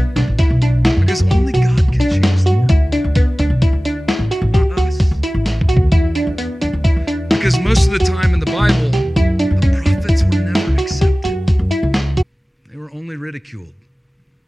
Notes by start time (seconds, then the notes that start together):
0.16 B1 D4, snare, closed hi-hat
0.28 A1
0.39 E4, kick, snare, closed hi-hat
0.50 B1
0.62 D4, closed hi-hat
0.85 E4, snare, closed hi-hat
0.97 F#2
1.08 F#4, closed hi-hat
1.19 F#2
1.31 G4, kick, closed hi-hat
1.54 B1 F#4, closed hi-hat
1.78 kick, closed hi-hat
1.88 B1
2.00 D4, closed hi-hat
2.11 F#2
2.23 snare, closed hi-hat
2.46 F#4, closed hi-hat
2.58 B2
2.69 D2 E4, kick, closed hi-hat
2.92 D4, closed hi-hat
3.04 D2
3.15 B3, kick, closed hi-hat
3.39 D2 D4, closed hi-hat
3.50 B1
3.62 E4, kick, closed hi-hat
3.73 D2
3.85 D4, closed hi-hat
4.08 E4, snare, closed hi-hat
4.19 A1
4.31 F#4, closed hi-hat
4.42 A1
4.54 G4, kick, closed hi-hat
4.77 D2 F#4, closed hi-hat
5.00 kick, closed hi-hat
5.11 D2
5.23 E4, closed hi-hat
5.34 A1
5.46 snare, closed hi-hat
5.61 kick
5.69 F#4, closed hi-hat
5.77 D#2, kick
5.92 E2 E4, kick, closed hi-hat
6.15 D4, closed hi-hat
6.27 E2
6.38 B3, closed hi-hat
6.61 E2 D4, closed hi-hat
6.73 D2
6.84 E4, kick, closed hi-hat
6.96 E2
7.07 D4, closed hi-hat
7.31 E4, snare, closed hi-hat
7.43 B1
7.54 F#4, closed hi-hat
7.65 B1
7.76 G4, kick, closed hi-hat
8.00 E2 F#4, closed hi-hat
8.23 kick, closed hi-hat
8.36 E2
8.47 E4, snare, closed hi-hat
8.59 B1
8.69 snare, closed hi-hat
8.93 G4, snare, closed hi-hat
9.04 E2
9.16 F#2 E4, kick, closed hi-hat
9.39 D4, closed hi-hat
9.51 F#2
9.62 C#4, kick, closed hi-hat
9.86 F#2 D4, closed hi-hat
9.98 E2
10.09 E4, kick, closed hi-hat
10.21 F#2
10.32 D4, closed hi-hat
10.55 E4, snare, closed hi-hat
10.67 C#2
10.78 F#4, closed hi-hat
10.91 C#2
11.01 G4, kick, closed hi-hat
11.24 F#2 F#4, closed hi-hat
11.48 kick, closed hi-hat
11.59 F#2
11.71 E4, closed hi-hat
11.83 C#2
11.94 snare, closed hi-hat
12.17 F#4, kick, closed hi-hat